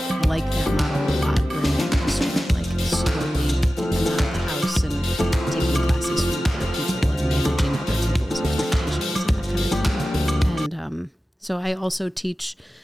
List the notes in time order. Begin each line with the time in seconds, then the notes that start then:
Already playing: C4 E5
0.09 closed hi-hat, high conga, high woodblock
0.23 G1, kick, closed hi-hat
0.38 closed hi-hat
0.52 open hi-hat
0.66 G1 F3 G3 A#3 D4 G4, closed hi-hat, high conga, high woodblock
0.79 F3 G3 A#3 D4 G4, kick, clap, closed hi-hat
0.95 closed hi-hat, low conga
1.08 D2, open hi-hat
1.22 closed hi-hat, high woodblock
1.36 kick, closed hi-hat
1.50 open hi-hat, high woodblock
1.64 D2, snare, open hi-hat
1.78 F3 G3 A#3 D4 F4, snare, closed hi-hat
1.92 kick, snare, clap, closed hi-hat
2.07 G1, snare, closed hi-hat
2.21 snare, open hi-hat, high conga
2.36 snare, closed hi-hat, high conga
2.49 F1 F3 F6, kick, closed hi-hat, shaker
2.64 closed hi-hat, shaker
2.78 open hi-hat
2.92 F1 F3 A3 C4 E4 A4, closed hi-hat, high conga, high woodblock, shaker
3.06 F3 A3 C4 E4 A4, kick, clap, closed hi-hat, shaker
3.20 closed hi-hat, low conga, shaker
3.34 C2, open hi-hat
3.49 closed hi-hat, shaker
3.62 kick, closed hi-hat, shaker
3.77 F3 A3 C4 E4 A4, closed hi-hat, shaker
3.91 F1, open hi-hat
4.05 F3 A3 C4 E4 A4, open hi-hat, shaker
4.19 kick, clap, closed hi-hat, shaker
4.34 F1, closed hi-hat, shaker
4.48 open hi-hat
4.62 closed hi-hat, high conga, high woodblock, shaker
4.75 F1, kick, closed hi-hat, shaker
4.90 closed hi-hat, shaker
5.04 open hi-hat
5.18 F1 F3 A3 C4 E4 A4, closed hi-hat, high conga, high woodblock, shaker
5.31 F3 A3 C4 E4 A4, kick, clap, closed hi-hat, shaker
5.47 closed hi-hat, low conga, shaker
5.60 C2, open hi-hat
5.75 closed hi-hat, high woodblock, shaker
5.89 kick, closed hi-hat, shaker
6.03 open hi-hat, high woodblock, shaker
6.17 F1, open hi-hat
6.32 closed hi-hat, shaker
6.46 kick, clap, closed hi-hat, shaker
6.60 F1, closed hi-hat, shaker
6.74 open hi-hat
6.88 closed hi-hat, high conga, shaker
7.03 D2, kick, closed hi-hat, shaker
7.17 closed hi-hat, shaker
7.31 open hi-hat
7.45 D2 F3 A3 C4 D4 A4, closed hi-hat, high conga, high woodblock, shaker
7.58 F3 A3 C4 D4, kick, clap, closed hi-hat, shaker
7.73 closed hi-hat, low conga, shaker
7.87 A1, open hi-hat
8.02 closed hi-hat, shaker
8.15 kick, closed hi-hat, shaker
8.30 F3 A3 C4 D4 A4, closed hi-hat, shaker
8.44 D2, open hi-hat
8.58 F3 A3 C4 D4 A4, open hi-hat, shaker
8.72 kick, clap, closed hi-hat, shaker
8.87 D2, closed hi-hat, shaker
9.01 open hi-hat
9.15 closed hi-hat, high conga, high woodblock, shaker
9.28 G1, kick, closed hi-hat, shaker
9.43 closed hi-hat, shaker
9.57 open hi-hat
9.71 G1 F3 G3 A#3 D4 G4, closed hi-hat, high conga, high woodblock, shaker
9.85 F3 G3 A#3 D4 G4, kick, clap, closed hi-hat, shaker
10.00 closed hi-hat, low conga, shaker
10.14 D2, open hi-hat
10.28 closed hi-hat, high woodblock, shaker
10.41 kick, closed hi-hat, shaker
10.57 open hi-hat, high woodblock, shaker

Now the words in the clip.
like that model a lot, where we just sort of like slowly get them out of the house and taking classes from other people and managing other people's expectations and that kind of thing. And um, so I also teach